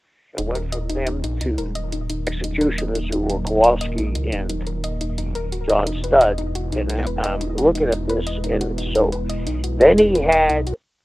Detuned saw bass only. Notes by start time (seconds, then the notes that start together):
0.38 D#1
1.24 A#1
1.41 C#2
1.58 D#1
2.10 D#1
2.27 D#1
3.12 D#1
3.98 A#1
4.15 C#2
4.32 D#1
4.84 D#1
5.01 D#1
5.18 E1
5.35 D#1
5.69 D#1
5.87 E1
6.72 B1
6.89 B1
7.07 E1
7.58 E1
7.75 E1
8.61 E1
9.47 B1
9.64 B1
9.81 E1
10.32 E1
10.49 B1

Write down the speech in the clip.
and went from them to executioners who were Kowalski and John Studd. And I- Yep. I'm looking at this, and so then he had